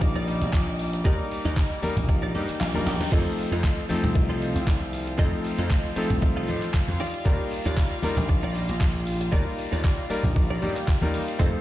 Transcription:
Already playing: A#1 G3 A#3 D#4 A#4 D5 D6
0.01 muted clean electric guitar stroke, kick, closed hi-hat
0.15 D#4 G4 D5
0.28 open hi-hat
0.41 A#1, closed hi-hat
0.53 kick, clap, closed hi-hat
0.79 open hi-hat
0.93 muted clean electric guitar stroke, closed hi-hat
1.04 D#2 G3 A#3 D#4 G4 A#4 D5, kick, closed hi-hat
1.31 open hi-hat
1.45 D#2 D#4 G4 D#5, closed hi-hat
1.57 kick, clap, closed hi-hat
1.82 G3 A#3 D#4 A#4, muted slap bass stroke, open hi-hat, high conga
1.97 A#1, kick, closed hi-hat, low conga
2.09 muted clean electric guitar stroke, kick, closed hi-hat, reverse cymbal
2.22 D#4 G4 D5
2.35 G2 G3 A#3 D#4 G4 D#5, open hi-hat, high conga
2.49 muted slap bass stroke, clap, closed hi-hat
2.60 A#1 F5, clap, closed hi-hat, high tom
2.74 G3 A#3 D#4 A#4, high tom, high conga
2.86 A#1 G5, snare, open hi-hat
3.00 D#2, muted clean electric guitar stroke, snare, closed hi-hat, high conga
3.12 F2 F3 A3 C4 D#4 F4 A4 D#5 F5, kick, closed hi-hat, crash
3.38 open hi-hat
3.52 F2 F4 A4 D#5, closed hi-hat
3.64 kick, clap, closed hi-hat
3.89 F3 A3 C4 D#4 A4, muted slap bass stroke, open hi-hat, high conga
4.03 C2, closed hi-hat, low conga
4.15 muted clean electric guitar stroke, kick, closed hi-hat
4.29 F4 A4 D#5
4.42 open hi-hat
4.55 C2, closed hi-hat
4.67 kick, clap, closed hi-hat
4.93 open hi-hat
5.07 muted clean electric guitar stroke, closed hi-hat
5.18 F2 F3 A3 C4 D#4 F4 A4 D#5, kick, closed hi-hat
5.44 open hi-hat
5.58 F2 F4 A4 D#5, closed hi-hat
5.71 kick, clap, closed hi-hat
5.96 F3 A3 C4 D#4 A4, muted slap bass stroke, open hi-hat
6.10 C2, kick, closed hi-hat, low conga
6.22 muted clean electric guitar stroke, kick, closed hi-hat
6.36 F4 A4 D#5
6.48 A2, open hi-hat, high conga
6.62 clap, closed hi-hat
6.74 kick, clap, closed hi-hat
6.88 F2, high conga
7.00 D#4 G4 D5, open hi-hat
7.14 closed hi-hat
7.25 D#2 G3 A#3 D#4 A#4 D5, kick, closed hi-hat
7.51 open hi-hat
7.65 D#2 D#4 G4 D5, closed hi-hat
7.77 kick, clap, closed hi-hat
8.02 G3 A#3 D#4 A#4 D5, muted slap bass stroke, open hi-hat, high conga
8.17 A#1, closed hi-hat, low conga
8.29 muted clean electric guitar stroke, kick, closed hi-hat
8.43 D#4 G4 D5
8.55 open hi-hat
8.69 A#1, closed hi-hat
8.81 kick, clap, closed hi-hat
9.07 open hi-hat
9.21 muted clean electric guitar stroke, closed hi-hat
9.32 D#2 G3 A#3 D#4 G4 A#4 D5, kick, closed hi-hat
9.59 open hi-hat
9.72 D#2 D#4 G4 D5, closed hi-hat
9.84 kick, clap, closed hi-hat
10.10 G3 A#3 D#4 A#4 D5, muted slap bass stroke, open hi-hat
10.23 A#1, kick, closed hi-hat, low conga
10.36 muted clean electric guitar stroke, kick, closed hi-hat
10.50 D#4 G4 D5
10.62 G2 G3 A#3 D#4 G4 D5, open hi-hat, high conga
10.76 clap, closed hi-hat
10.88 kick, clap, closed hi-hat
11.01 D#2 G3 A#3 D#4 A#4 D5, high conga
11.14 open hi-hat
11.28 muted clean electric guitar stroke, closed hi-hat
11.39 F2 F3 A3 C4 D#4 F4 A4 C5 D#5, kick, closed hi-hat, shaker

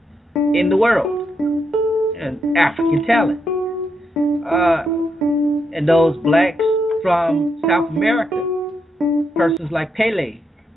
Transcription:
0.36 D4
1.05 F#4
1.40 D4
1.74 A4
2.43 D4
2.79 E4
3.13 D4
3.47 F#4
4.16 D4
4.51 E4
4.86 E4
5.21 D4
5.90 F#4
6.25 D4
6.59 A4
7.28 D4
7.64 E4
7.96 D4
8.32 F#4
9.01 D4
9.36 E4

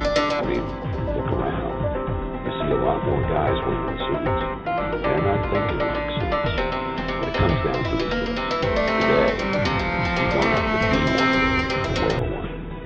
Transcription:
0.04 D4
0.16 D3
0.30 D3
0.41 C3
0.56 C3
0.81 C4
0.93 C3
1.07 D4
1.19 C3
1.32 C3
1.58 C4
1.69 C3
1.83 D4
1.94 C3
2.09 C3
2.34 C4
2.46 C3
2.60 E4
2.71 C3
2.85 C3
3.11 C4
3.23 C3
3.37 E4
3.47 C3
3.62 C3
3.88 C4
4.00 C3
4.14 E4
4.26 C3
4.40 C3
4.66 F4
4.77 D3
4.92 A#4
5.04 D3
5.17 D3
5.43 F4
5.55 D3
5.69 A#4
5.80 D3
5.95 D3
6.20 F4
6.32 D3
6.46 A#4
6.58 C3
6.72 C3
6.98 C4
7.08 C3
7.23 E4
7.34 C3
7.49 C3
7.74 C4
7.85 E4
7.99 E3
8.11 A#3
8.26 A#3
8.36 C3
8.51 E3
8.62 C3 A3
8.76 D4
8.87 C3
9.01 C3
9.28 C4
9.39 C3 G3
9.53 D4
9.64 C3 F3
9.79 C3
10.05 C4
10.16 C3
10.31 D4
10.41 C3 A3
10.57 C3
10.64 A3
10.82 C4
10.91 C3 C4
11.07 E4
11.18 C3
11.33 C3
11.59 C4
11.70 C3
11.84 E4
11.96 C3
12.10 C3

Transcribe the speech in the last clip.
I mean, look around. You see a lot more guys wearing suits. They're not thinking like suits. What it comes down to is this today, you don't have to be one to wear one.